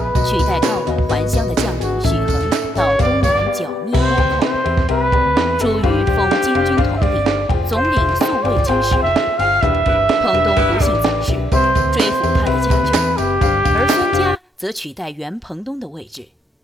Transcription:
Already playing: fingered electric bass A#1
0.00 trumpet B4
0.15 fingered electric bass B1, upright piano B2 B3 F#4 D#5, kick, closed hi-hat, tambourine
0.38 fingered electric bass C#2, upright piano B3 F#4 D#5, kick, closed hi-hat, tambourine
0.62 upright piano B3 F#4 C#5, snare, clap, closed hi-hat, tambourine
0.75 muted fingered electric bass stroke
0.86 fingered electric bass D#2, upright piano B3 F#4 D#5, closed hi-hat
0.98 kick
1.09 fingered electric bass G#1, upright piano B3 F#4 D#5, closed hi-hat, tambourine
1.32 upright piano B3 F#4 D#5, kick, closed hi-hat, tambourine
1.46 fingered electric bass A#1
1.57 fingered electric bass B1, upright piano B3 F#4 D#5, snare, clap, closed hi-hat, tambourine
1.79 fingered electric bass G#1, upright piano B3 F#4 G#4, trumpet F#4, closed hi-hat, tambourine
2.04 fingered electric bass A1, upright piano A2 C#4 A4 E5, trumpet A4, kick, closed hi-hat, tambourine
2.26 fingered electric bass E1, upright piano C#4 A4, kick, closed hi-hat, tambourine
2.40 snare, closed hi-hat
2.51 upright piano C#4 A4 E5, snare, clap, closed hi-hat, tambourine
2.64 muted fingered electric bass stroke
2.74 fingered electric bass G#1, upright piano C#4 A4 E5, trumpet C#5, closed hi-hat, tambourine
2.89 snare
2.98 fingered electric bass G1, upright piano G2 B3 G4 F5, trumpet D5, kick, closed hi-hat, tambourine
3.21 upright piano B3 G4 F5, trumpet D5, kick, closed hi-hat, tambourine
3.35 fingered electric bass G1, snare
3.45 upright piano B3 G4 F5
3.68 upright piano B3 G4 D5
3.92 fingered electric bass C2, upright piano C3 C4 G4 B4 E5, trumpet C5, kick, crash
4.17 fingered electric bass D2, upright piano C4 G4 B4 G5, kick, ride
4.31 snare
4.41 upright piano C4 G4 B4 E5, trumpet C5, snare, ride
4.54 muted fingered electric bass stroke
4.64 fingered electric bass E2, upright piano C4 G4 B4 E5, ride
4.77 kick, snare
4.89 fingered electric bass C2, upright piano C4 G4 B4 E5, trumpet B4, ride
5.12 upright piano C4 G4 B4 D5, kick, ride
5.25 fingered electric bass D2
5.36 fingered electric bass E2, upright piano C4 G4 B4 E5, snare, ride
5.60 fingered electric bass F#1, upright piano C4 G4 B4 E5, trumpet A4, ride
5.83 fingered electric bass G1, upright piano G2 D4 G4 C5 F5, trumpet G4, kick, ride
6.07 fingered electric bass E1, upright piano D4 G4 C5 D5, kick, ride
6.31 upright piano D4 G4 C5 F5, snare, ride
6.43 muted fingered electric bass stroke
6.54 fingered electric bass F1, upright piano D4 G4 C5 F5, ride
6.77 fingered electric bass G1, upright piano D4 G4 C5 F5, kick, ride
6.97 trumpet E5
7.01 upright piano D4 G4 C5 F5, trumpet D5, kick, ride
7.14 fingered electric bass G1
7.25 upright piano D4 G4 C5 F5, snare, ride
7.49 fingered electric bass F1, upright piano F4 G#4 C5 G5, kick, ride
7.73 trumpet C5, ride
7.85 ride
7.96 fingered electric bass F1, upright piano F4 G#4 C5 E5, kick, ride
8.09 snare, ride
8.20 upright piano F4 G#4 C5 G5, trumpet C5, snare, ride
8.32 muted fingered electric bass stroke
8.43 fingered electric bass G1, upright piano F4 G#4 C5 G5, trumpet D5, ride
8.57 kick, snare
8.67 fingered electric bass G#1, upright piano F4 G#4 C5 G5, trumpet C5, ride
8.91 upright piano F4 G#4 C5 G5, kick, ride
9.02 fingered electric bass F1, trumpet E5, snare
9.16 upright piano F4 G#4 C5 E5, snare, ride
9.27 muted fingered electric bass stroke
9.38 fingered electric bass G1, upright piano F4 G#4 C5 G5, trumpet F5, open hi-hat, ride
9.62 fingered electric bass E1, upright piano E3 D4 G4 B4 E5, trumpet E5, kick, hi-hat pedal, ride
9.74 ride
9.86 fingered electric bass G1, horn section B3 E4 G4 B4, upright piano D4 G4 B4 E5, kick, ride
10.09 upright piano D4 G4 B4 E5, snare, ride
10.22 muted fingered electric bass stroke
10.33 fingered electric bass E1, upright piano D4 G4 B4 E5, ride
10.46 snare
10.56 fingered electric bass G1, horn section B3 E4 G4 B4, upright piano D4 G4 B4 E5, kick, ride
10.80 upright piano D4 G4 B4 E5, trumpet D5, kick, ride
10.92 fingered electric bass A1, snare
11.04 upright piano D4 G4 B4 G5, snare, ride
11.28 fingered electric bass B1, upright piano D4 G4 B4 E5, kick, ride
11.52 fingered electric bass C2, upright piano C3 C4 G4 B4 E5, trumpet C5, kick, ride, tambourine
11.64 ride
11.74 fingered electric bass D2, upright piano C4 G4 B4 E5, kick, ride, tambourine
11.98 upright piano C4 G4 B4 E5, trumpet C5, snare, clap, ride, tambourine
12.11 muted fingered electric bass stroke
12.22 fingered electric bass E2, upright piano C4 G4 B4 E5, ride, tambourine
12.35 kick, snare
12.45 fingered electric bass C2, upright piano C4 G4 B4 E5, trumpet B4, ride
12.70 upright piano C4 G4 B4 E5, kick, ride, tambourine
12.83 fingered electric bass D2, snare
12.93 fingered electric bass E2, upright piano C4 G4 B4 E5, snare, clap, ride, tambourine
13.17 fingered electric bass F#1, upright piano C4 G4 B4 E5, trumpet G4, ride, tambourine
13.40 fingered electric bass G1, upright piano G2 D4 G4 C5 F5, kick, ride, tambourine
13.64 fingered electric bass E1, upright piano D4 G4 C5 F5, kick, ride, tambourine
13.78 snare, ride
13.89 upright piano D4 G4 C5 E5, snare, clap, ride, tambourine
14.01 muted fingered electric bass stroke
14.12 fingered electric bass F1, upright piano D4 G4 C5 F5, ride

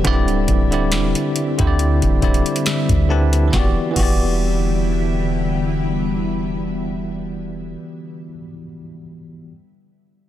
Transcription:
Already playing: ambient pad G3 E4
0.04 808-style bass D1, tine electric piano D3 C4 E4 F#4 D5, ambient pad D3 C4, kick, closed hi-hat
0.13 tine electric piano G4
0.28 closed hi-hat
0.48 808-style bass D1, kick, closed hi-hat
0.71 tine electric piano D3 C4 E4 G4 D5, closed hi-hat
0.92 808-style bass E1, snare, closed hi-hat
1.15 closed hi-hat
1.36 closed hi-hat
1.58 808-style bass D2, tine electric piano D3 C4 E4 G4 C5, kick, closed hi-hat
1.67 tine electric piano D5
1.79 closed hi-hat
2.02 808-style bass D1, kick, closed hi-hat
2.21 tine electric piano D3 C4 E4 G4 D5, kick, closed hi-hat
2.34 closed hi-hat
2.46 closed hi-hat
2.56 closed hi-hat
2.66 tine electric piano E5, snare, closed hi-hat
2.89 808-style bass D2, kick, closed hi-hat
3.09 tine electric piano D3 C4 E4 G4 B4 A5
3.33 closed hi-hat
3.48 tine electric piano E3 B3
3.52 808-style bass E1, ambient pad D3 G3 B3 E4, tine electric piano F#4 G4, kick, snare
3.59 tine electric piano D5
3.91 tine electric piano E3 B3
3.96 808-style bass E1, tine electric piano F#4 G4, kick, crash
4.02 tine electric piano D5

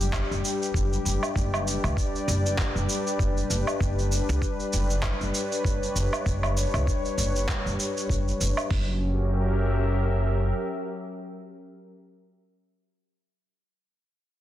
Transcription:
Already playing: upright bass F#1, analog synth pad G3 D4 G4
0.01 shaker
0.13 kick, clap, low woodblock, shaker
0.31 upright bass F#1, shaker
0.42 analog synth pad B4, shaker
0.62 shaker
0.74 upright bass F#1, kick, shaker
0.93 shaker
1.03 upright bass F#1, analog synth pad D5, shaker
1.23 low woodblock, shaker
1.36 upright bass F#1, kick, shaker
1.54 low woodblock, shaker
1.67 shaker
1.84 upright bass C#2, low woodblock, shaker
1.97 kick, shaker
2.15 shaker
2.28 upright bass F#1, shaker
2.46 shaker
2.58 kick, clap, shaker
2.76 upright bass F#1, shaker
2.89 shaker
3.07 shaker
3.19 upright bass F#1, kick, shaker
3.37 shaker
3.50 upright bass F#1, shaker
3.67 low woodblock, shaker
3.80 upright bass F#1, kick, shaker
3.99 shaker
4.12 shaker
4.29 upright bass C#2, shaker
4.42 kick, shaker
4.60 shaker
4.73 upright bass F#1, shaker
4.90 shaker
5.03 kick, clap, low woodblock, shaker
5.19 upright bass F#1, analog synth pad C#5, shaker
5.34 shaker
5.52 shaker
5.65 upright bass F#1, kick, shaker
5.83 shaker
5.96 upright bass F#1, shaker
6.13 low woodblock, shaker
6.26 upright bass F#1, kick, shaker
6.43 low woodblock, shaker
6.57 shaker
6.74 upright bass C#2, low woodblock, shaker
6.87 kick, shaker
7.05 shaker
7.18 upright bass F#1, shaker
7.36 shaker
7.48 kick, clap, shaker
7.66 upright bass F#1, shaker
7.80 shaker
7.97 shaker
8.09 upright bass F#1, kick, shaker
8.28 shaker
8.40 upright bass F#1, shaker
8.57 low woodblock, shaker
8.70 upright bass F#1, analog synth pad F#3, kick, open hi-hat
8.82 analog synth pad C#4
8.91 analog synth pad G4
9.00 analog synth pad A#4
9.09 analog synth pad E5

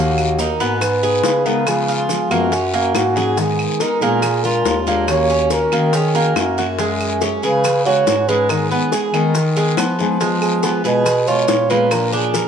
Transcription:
Already playing: bass clarinet D#2, steel-string acoustic guitar D#3 A#3 D#4 F#4, cuban tres A#3, muted trumpet F#4
0.18 claves, maracas
0.39 steel-string acoustic guitar D#3 A#3 D#4 F#4, cuban tres D#4, muted trumpet A#4, high bongo, short guiro, maracas
0.60 bass clarinet G#2, steel-string acoustic guitar A#3 D#4 F#4, cuban tres B3, short guiro, maracas
0.81 muted trumpet B4, muted steel-string acoustic guitar stroke, high bongo, long guiro, claves, maracas
1.02 steel-string acoustic guitar B3 D#4 G#4, cuban tres G#4, maracas
1.24 bass clarinet C#3, high bongo, low bongo, short guiro, maracas
1.45 steel-string acoustic guitar G#3 B3 D#4 G#4, cuban tres B3, muted trumpet A#4, short guiro, maracas
1.66 steel-string acoustic guitar C#3 F3 G#3 B3 F4, muted trumpet G#4, high bongo, long guiro, claves, maracas
1.88 cuban tres F4, high bongo, maracas
2.09 steel-string acoustic guitar F3 G#3 B3 F4, high bongo, short guiro, maracas
2.30 bass clarinet F#2, steel-string acoustic guitar F3 G#3 B3 F4, cuban tres A#3, muted trumpet F#4, high bongo, short guiro, claves, maracas
2.52 cuban tres C#4, muted steel-string acoustic guitar stroke, high bongo, long guiro, maracas
2.74 cuban tres A#3, steel-string acoustic guitar A#3 C#4 F#4, maracas
2.95 bass clarinet G#2, muted trumpet F#4, high bongo, low bongo, short guiro, claves, maracas
3.16 steel-string acoustic guitar F#3 A#3 C#4 F#4, cuban tres G#4, high bongo, short guiro, maracas
3.37 steel-string acoustic guitar D#3 G#3 B3 D#4 A#4, muted trumpet G#4, high bongo, long guiro, maracas
3.59 claves, maracas
3.80 steel-string acoustic guitar G#3 B3 D#4 A#4, cuban tres D#4, muted trumpet A#4, high bongo, short guiro, maracas
4.01 bass clarinet A#2, steel-string acoustic guitar G#3 B3 D#4 A#4, cuban tres A#3, muted trumpet G#4, short guiro, maracas
4.22 muted steel-string acoustic guitar stroke, high bongo, long guiro, claves, maracas
4.44 steel-string acoustic guitar G#3 D4 F4, cuban tres F4, muted trumpet A#4, maracas
4.65 bass clarinet D#2, high bongo, low bongo, short guiro, maracas
4.86 steel-string acoustic guitar G#3 D4 F4, cuban tres A#3, short guiro, maracas
5.08 steel-string acoustic guitar D#3 A#3 C#4 F#4, muted trumpet C#5, high bongo, long guiro, claves, maracas
5.29 cuban tres C#4, high bongo, maracas
5.50 steel-string acoustic guitar D#3 A#3 C#4 F#4, muted trumpet A#4, high bongo, short guiro, maracas
5.72 bass clarinet D#3, cuban tres A#3, steel-string acoustic guitar A#3 C#4 F#4, high bongo, short guiro, claves, maracas
5.93 cuban tres C#4, muted trumpet G#4, muted steel-string acoustic guitar stroke, high bongo, long guiro, maracas
6.14 cuban tres A#3, steel-string acoustic guitar A#3 C#4 F#4, maracas
6.36 bass clarinet F#2, muted trumpet F#4, high bongo, low bongo, short guiro, claves, maracas
6.58 steel-string acoustic guitar A#3 C#4 F#4, cuban tres F#4, high bongo, short guiro, maracas
6.79 steel-string acoustic guitar F#3 G#3 C#4 G#4, cuban tres G#3, high bongo, long guiro, maracas
7.00 muted trumpet G#4, claves, maracas
7.21 steel-string acoustic guitar F#3 G#3 C#4 G#4, cuban tres C#4, high bongo, short guiro, maracas
7.43 bass clarinet C#3, steel-string acoustic guitar G#3 C#4 G#4, cuban tres G#4, muted trumpet B4, short guiro, maracas
7.64 muted steel-string acoustic guitar stroke, high bongo, long guiro, claves, maracas
7.86 steel-string acoustic guitar G#3 C#4 G#4, cuban tres F#4, muted trumpet C#5, maracas
8.07 bass clarinet G#2, high bongo, low bongo, short guiro, maracas
8.28 cuban tres G#3, steel-string acoustic guitar G#3 C#4 G#4, muted trumpet B4, short guiro, maracas
8.49 steel-string acoustic guitar D#3 G#3 B3 D#4 G#4, muted trumpet A#4, high bongo, long guiro, claves, maracas
8.71 cuban tres B3, muted trumpet G#4, high bongo, maracas
8.92 steel-string acoustic guitar G#3 B3 D#4 G#4, cuban tres G#4, high bongo, short guiro, maracas
9.13 bass clarinet D#3, steel-string acoustic guitar G#3 B3 D#4 G#4, cuban tres D#4, high bongo, short guiro, claves, maracas
9.35 muted steel-string acoustic guitar stroke, high bongo, long guiro, maracas
9.56 cuban tres G#3, steel-string acoustic guitar B3 D#4 G#4, maracas
9.77 bass clarinet F3, cuban tres B3, high bongo, low bongo, short guiro, claves, maracas
9.99 steel-string acoustic guitar G#3 B3 D#4 G#4, high bongo, short guiro, maracas
10.20 steel-string acoustic guitar F3 G#3 B3 F4, cuban tres G#3, high bongo, long guiro, maracas
10.41 muted trumpet G#4, claves, maracas
10.63 steel-string acoustic guitar F3 G#3 B3 F4, cuban tres B3, high bongo, short guiro, maracas
10.84 bass clarinet B2, steel-string acoustic guitar G#3 B3 F4, cuban tres G#4, muted trumpet B4, short guiro, maracas
11.05 muted steel-string acoustic guitar stroke, high bongo, long guiro, claves, maracas
11.27 steel-string acoustic guitar G#3 B3 F4, cuban tres F4, muted trumpet C#5, maracas
11.48 bass clarinet A#2, high bongo, low bongo, short guiro, maracas
11.70 steel-string acoustic guitar G#3 B3 F4, cuban tres A#3, muted trumpet B4, short guiro, maracas
11.91 steel-string acoustic guitar F3 A#3 D4 F4, muted trumpet A#4, high bongo, long guiro, claves, maracas
12.13 cuban tres D4, muted trumpet G#4, high bongo, maracas
12.34 steel-string acoustic guitar F3 A#3 D4 F4, cuban tres A#4, high bongo, short guiro, maracas

